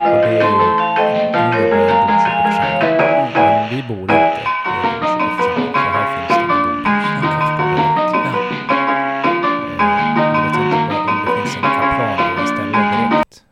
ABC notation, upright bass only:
X:1
M:4/4
L:1/8
Q:1/4=163
K:Ebm
V:1 name="Upright bass" clef=bass
F,,,3 =A,,,3 B,,,2- | B,,,3 F,,3 _F,,2 | =E,, z E,, z3 E,, z | z3 C,,3 ^C,,2- |
^C,,3 B,,,2 =D,, E,,2- | E,,3 C,,3 ^C,,2- | ^C,,3 B,,,2 =D,, E,,2- | E,,3 C,,3 ^C,,2- |
^C,,3 B,,,2 =D,, E,,2 |]